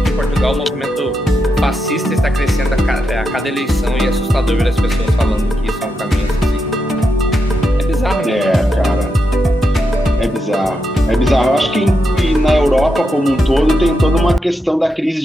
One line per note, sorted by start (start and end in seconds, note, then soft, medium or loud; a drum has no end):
0.00 5.17 D3 medium
0.00 0.11 G3 medium
0.00 0.11 B3 medium
0.00 0.11 B4 medium
0.05 0.55 D1 loud
0.05 0.34 F#3 medium
0.05 2.46 F#3 medium
0.05 0.34 A3 medium
0.05 2.46 A3 medium
0.05 0.34 D4 medium
0.05 2.46 F#4 medium
0.05 2.46 A4 medium
0.05 0.34 A4 loud
0.05 0.36 A4 medium
0.05 clap loud
0.23 cross-stick loud
0.23 shaker medium
0.36 0.92 F#3 medium
0.36 0.92 A3 medium
0.36 0.92 D4 medium
0.36 0.93 A4 loud
0.36 0.86 A4 medium
0.36 kick loud
0.36 high agogo medium
0.36 shaker medium
0.54 shaker medium
0.66 cross-stick medium
0.66 shaker soft
0.83 1.29 B4 medium
0.83 cross-stick loud
0.83 high agogo medium
0.83 shaker medium
0.96 shaker medium
1.14 high agogo medium
1.14 shaker medium
1.26 1.66 F#1 medium
1.26 1.48 F#3 medium
1.26 1.48 A3 medium
1.26 1.49 D4 medium
1.26 1.49 A4 medium
1.26 2.45 A4 medium
1.26 kick loud
1.26 open hi-hat medium
1.44 cross-stick loud
1.44 shaker medium
1.57 2.01 F#3 loud
1.57 2.01 A3 medium
1.57 2.01 D4 medium
1.57 2.01 A4 loud
1.57 kick medium
1.57 high agogo medium
1.57 shaker medium
1.74 shaker medium
1.87 high agogo medium
1.87 shaker medium
2.05 2.23 F#3 medium
2.05 2.23 A3 medium
2.05 2.23 D4 medium
2.05 2.24 A4 medium
2.05 shaker medium
2.17 2.42 F#1 medium
2.17 low woodblock medium
2.17 shaker medium
2.35 high agogo medium
2.35 shaker medium
2.48 3.22 E1 loud
2.48 2.70 G3 medium
2.48 5.18 G3 medium
2.48 5.18 B3 medium
2.48 2.70 D4 medium
2.48 5.18 E4 medium
2.48 2.70 E4 medium
2.48 5.18 G4 loud
2.48 2.70 B4 medium
2.48 clap loud
2.65 cross-stick loud
2.65 shaker medium
2.78 3.35 G3 medium
2.78 3.35 D4 medium
2.78 3.35 E4 medium
2.78 3.35 B4 loud
2.78 kick loud
2.78 high agogo medium
2.78 shaker medium
2.96 shaker medium
3.08 cross-stick medium
3.08 shaker soft
3.26 cross-stick loud
3.26 high agogo medium
3.26 shaker medium
3.39 shaker medium
3.56 high agogo medium
3.56 shaker medium
3.69 4.19 E1 medium
3.69 3.91 G3 medium
3.69 3.91 D4 medium
3.69 3.91 E4 medium
3.69 3.91 B4 medium
3.69 kick loud
3.69 open hi-hat medium
3.87 cross-stick loud
3.87 shaker medium
3.99 4.43 G3 medium
3.99 4.43 D4 medium
3.99 4.43 E4 medium
3.99 4.43 B4 loud
3.99 high agogo medium
3.99 shaker medium
4.16 shaker medium
4.30 4.69 G1 loud
4.30 high agogo medium
4.30 shaker medium
4.47 4.66 G3 medium
4.47 4.66 D4 medium
4.47 4.66 E4 medium
4.47 4.66 B4 medium
4.47 shaker medium
4.60 kick loud
4.60 low woodblock medium
4.60 shaker medium
4.77 5.02 E1 medium
4.77 4.96 G3 medium
4.77 4.96 D4 medium
4.77 4.96 E4 medium
4.77 4.96 B4 medium
4.77 high agogo medium
4.77 shaker medium
4.91 clap loud
5.08 5.18 A1 medium
5.08 cross-stick loud
5.08 shaker medium
5.20 5.70 D1 loud
5.20 14.38 D3 medium
5.20 7.61 F#3 medium
5.20 5.77 A3 loud
5.20 7.61 A3 medium
5.20 5.77 D4 medium
5.20 5.77 F#4 medium
5.20 7.61 F#4 medium
5.20 7.61 A4 medium
5.20 5.77 D5 loud
5.20 kick loud
5.20 high agogo medium
5.20 shaker medium
5.38 shaker medium
5.51 cross-stick medium
5.51 shaker soft
5.68 cross-stick loud
5.68 high agogo medium
5.68 shaker medium
5.81 low woodblock medium
5.81 shaker medium
5.99 high agogo medium
5.99 shaker medium
6.12 6.51 D1 loud
6.12 6.33 A3 medium
6.12 6.33 D4 medium
6.12 6.33 F#4 medium
6.12 6.34 D5 medium
6.12 kick loud
6.12 clap loud
6.12 open hi-hat medium
6.12 shaker medium
6.29 cross-stick loud
6.29 shaker medium
6.42 6.85 A3 medium
6.42 6.86 D4 medium
6.42 6.86 F#4 medium
6.42 6.86 D5 loud
6.42 kick loud
6.42 high agogo medium
6.42 shaker medium
6.59 shaker medium
6.72 cross-stick loud
6.72 high agogo medium
6.72 shaker medium
6.90 7.08 A3 medium
6.90 7.08 D4 medium
6.90 7.08 F#4 medium
6.90 7.08 D5 medium
6.90 shaker medium
7.02 7.27 F#1 medium
7.02 low woodblock medium
7.02 shaker medium
7.19 high agogo medium
7.19 shaker medium
7.33 7.58 F#1 medium
7.33 7.54 A3 medium
7.33 7.55 D4 medium
7.33 7.55 F#4 medium
7.33 7.55 D5 medium
7.33 clap medium
7.33 shaker medium
7.50 cross-stick loud
7.50 shaker medium
7.63 8.13 G1 loud
7.63 9.73 G3 medium
7.63 8.20 B3 medium
7.63 9.73 B3 medium
7.63 8.20 D4 medium
7.63 8.20 G4 medium
7.63 9.73 G4 medium
7.63 9.73 B4 medium
7.63 8.08 B4 medium
7.63 8.20 D5 loud
7.63 kick loud
7.63 high agogo medium
7.63 shaker medium
7.81 shaker medium
7.93 cross-stick medium
7.93 shaker medium
8.11 8.54 D5 medium
8.11 cross-stick loud
8.11 high agogo medium
8.11 shaker medium
8.24 shaker medium
8.41 high agogo medium
8.41 shaker medium
8.54 9.03 B1 medium
8.54 8.76 B3 medium
8.54 8.76 D4 medium
8.54 8.76 G4 medium
8.54 8.76 D5 medium
8.54 9.35 D5 loud
8.54 kick loud
8.54 open hi-hat medium
8.72 cross-stick loud
8.72 shaker medium
8.84 9.28 B3 medium
8.84 9.28 D4 medium
8.84 9.28 G4 medium
8.84 9.28 D5 loud
8.84 high agogo medium
8.84 shaker medium
9.01 shaker medium
9.15 9.54 G1 medium
9.15 high agogo medium
9.15 shaker medium
9.32 9.51 B3 medium
9.32 9.51 D4 medium
9.32 9.51 G4 medium
9.32 9.77 B4 loud
9.32 9.51 D5 medium
9.32 shaker medium
9.45 kick loud
9.45 low woodblock medium
9.45 shaker medium
9.62 9.73 G1 medium
9.62 9.81 B3 medium
9.62 9.74 D4 medium
9.62 9.81 G4 medium
9.62 9.74 D5 medium
9.62 high agogo medium
9.62 shaker medium
9.75 10.25 D1 loud
9.75 12.15 F#3 medium
9.75 10.03 A3 medium
9.75 12.15 A3 medium
9.75 10.04 D4 medium
9.75 10.04 F#4 medium
9.75 12.15 F#4 medium
9.75 12.15 A4 medium
9.75 10.04 D5 loud
9.75 9.94 E5 loud
9.75 clap loud
9.93 11.11 D5 medium
9.93 cross-stick loud
9.93 shaker medium
10.05 10.62 A3 medium
10.05 10.62 D4 medium
10.05 10.62 F#4 medium
10.05 10.62 D5 loud
10.05 kick loud
10.05 high agogo medium
10.05 shaker medium
10.23 shaker medium
10.36 cross-stick medium
10.36 shaker soft
10.53 cross-stick loud
10.53 high agogo medium
10.53 shaker medium
10.66 shaker medium
10.83 high agogo medium
10.83 shaker medium
10.96 11.35 F#1 medium
10.96 11.18 A3 medium
10.96 11.18 D4 medium
10.96 11.18 F#4 medium
10.96 11.18 D5 medium
10.96 kick loud
10.96 open hi-hat medium
11.14 cross-stick loud
11.14 shaker medium
11.27 11.70 A3 loud
11.27 11.70 D4 medium
11.27 11.71 F#4 medium
11.27 11.71 D5 loud
11.27 kick loud
11.27 high agogo medium
11.27 shaker medium
11.43 shaker medium
11.57 high agogo medium
11.57 shaker medium
11.74 11.93 A3 medium
11.74 11.93 D4 medium
11.74 11.93 F#4 medium
11.74 11.93 D5 medium
11.74 shaker medium
11.87 12.12 F#1 medium
11.87 low woodblock medium
11.87 shaker medium
12.04 high agogo medium
12.04 shaker medium
12.18 12.92 E1 loud
12.18 14.38 G3 medium
12.18 12.39 B3 medium
12.18 14.38 B3 medium
12.18 14.38 E4 medium
12.18 12.39 E4 medium
12.18 14.38 G4 medium
12.18 12.40 G4 medium
12.18 12.40 D5 medium
12.18 clap loud
12.35 cross-stick loud
12.35 shaker medium
12.48 13.04 B3 medium
12.48 13.05 E4 medium
12.48 13.05 G4 medium
12.48 13.05 D5 loud
12.48 kick loud
12.48 high agogo medium
12.48 shaker medium
12.66 shaker medium
12.78 cross-stick medium
12.78 shaker soft
12.95 cross-stick loud
12.95 high agogo medium
12.95 shaker medium
13.08 shaker medium
13.26 high agogo medium
13.26 shaker medium
13.39 13.88 E1 medium
13.39 13.61 B3 medium
13.39 13.61 E4 medium
13.39 13.61 G4 medium
13.39 13.61 D5 medium
13.39 kick loud
13.39 open hi-hat medium
13.57 cross-stick loud
13.57 shaker medium
13.69 14.13 B3 loud
13.69 14.13 E4 medium
13.69 14.13 G4 medium
13.69 14.13 D5 loud
13.69 high agogo medium
13.69 shaker medium
13.86 shaker medium
13.99 14.38 G1 medium
13.99 high agogo medium
13.99 shaker medium
14.17 14.35 B3 medium
14.17 14.35 E4 medium
14.17 14.36 G4 medium
14.17 14.36 D5 medium
14.17 shaker medium
14.29 kick loud
14.29 low woodblock medium
14.29 shaker medium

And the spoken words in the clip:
que em Portugal o movimento fascista está crescendo a, ca- a cada eleição e é assustador ver as pessoas falando que isso é um caminho a ser seguido. É bizarro, né? É, cara. É bizarro. É bizarro. Eu acho que em- na Europa como um todo tem toda uma questão da crise